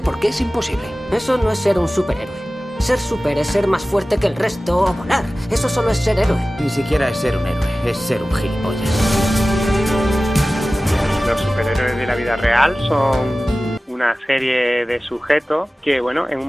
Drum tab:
CC |--------|--------|x-------|--------|
TB |--------|--------|-x-x-x-x|-x-x-x-x|
CP |--------|--x---x-|--x---x-|--x---x-|
BD |o-o-o-o-|o-o-o-o-|o-o-o-o-|o-o-o-oo|

CC |-------x|
TB |-x-x-x-x|
CP |--x---x-|
BD |--o-o-oo|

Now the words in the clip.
¿Por qué es imposible? Eso no es ser un superhéroe. Ser super es ser más fuerte que el resto o volar. Eso solo es ser héroe. Ni siquiera es ser un héroe, es ser un gilipollas. Los superhéroes de la vida real son una serie de sujetos que, bueno, en un